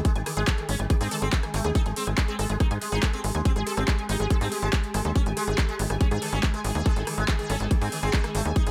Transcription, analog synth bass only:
0.16 G#1
0.37 G#1
0.69 G#1
0.79 G#1
1.01 G#2
1.22 G#1
1.54 G#1
1.65 D#2
1.86 G#1
2.07 G#1
2.39 G#1
2.50 G#1
2.71 G#2
2.92 G#1
3.24 G#1
3.35 D#2
3.56 G#1
3.77 G#1
4.09 G#1
4.20 G#1
4.41 G#2
4.62 G#1
4.94 G#1
5.05 D#2
5.26 G#1
5.47 G#1
5.79 G#1
5.90 G#1
6.11 G#2
6.33 G#1
6.64 G#1
6.75 D#2
6.96 G#1
7.18 G#1
7.50 G#1
7.60 G#1
7.81 G#2
8.03 G#1
8.35 G#1
8.45 D#2
8.67 G#1

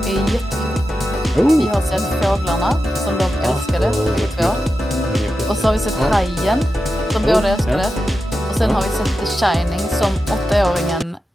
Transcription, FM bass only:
0.16 G1
0.52 D2
0.89 G1
1.38 D2
1.74 D2
2.11 D2
2.47 A1
2.84 D2
3.33 D2
3.69 C2
4.06 C2
4.42 G1
4.79 C2
5.28 C2
5.64 E1
6.01 E1
6.37 B1
6.74 E1
7.23 E1
7.59 G1
7.96 G1
8.32 D2
8.70 G1
9.18 D2
9.54 D2
9.92 D2
10.27 A1
10.65 D2

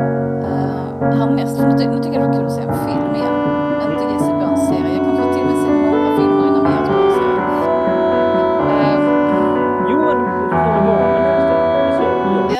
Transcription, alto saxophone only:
2.70 D4
4.21 E4
4.70 F#4
5.92 A4
6.17 G4
6.65 F#4
6.89 G4
7.13 F#4
7.38 D4
7.62 E4
8.59 D4
10.52 E4
11.99 F#4
12.49 G#4

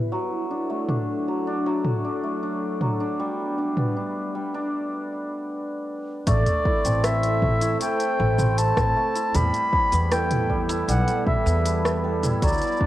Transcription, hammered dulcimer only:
0.12 F#3
0.51 D4
0.70 A3
0.89 D4
1.28 F#3
1.47 D4
1.66 F#3
2.04 D4
2.23 A3
2.43 D4
2.81 F#3
3.00 D4
3.20 G3
3.58 D4
3.77 B3
3.96 D4
4.35 G3
4.54 D4
6.27 A3
6.66 E4
6.85 C4
7.04 E4
7.43 A3
7.62 E4
7.81 A3
8.19 E4
8.38 C4
8.58 E4
8.96 A3
9.15 E4
9.34 G3
9.73 E4
9.92 B3
10.12 E4
10.50 G3
10.69 E4
10.89 G3
11.27 E4
11.46 B3
11.66 E4
12.04 G3
12.23 E4
12.42 F#3
12.81 D4

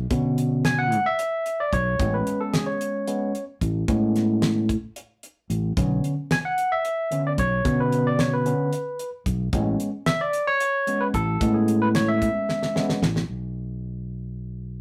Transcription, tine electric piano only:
0.10 D3 B3 C#4
0.65 G#5
0.79 F#5
1.06 E5
1.60 D5
1.73 C#5
1.99 G#3 B3 C#4
2.14 B4
2.41 A4
2.53 G#4
2.66 C#5
3.07 G#3 B3 C#4
3.88 G#3 B3 C#4
5.77 D3 B3 C#4
6.32 G#5
6.45 F#5
6.72 E5
7.11 D3 B3 C#4
7.27 D5
7.39 C#5
7.64 D3 B3 C#4
7.80 B4
8.07 D5
8.20 C#5
8.33 B4
8.45 D3 B3 C#4
9.53 G#3 B3 C#4
10.06 E5
10.21 D5
10.47 C#5
10.87 G#3 B3 C#4
11.01 B4
11.14 A4
11.41 G#3 B3 C#4
11.54 G#4
11.82 B4
11.95 C#5
12.08 E5
12.75 G#3 B3 C#4

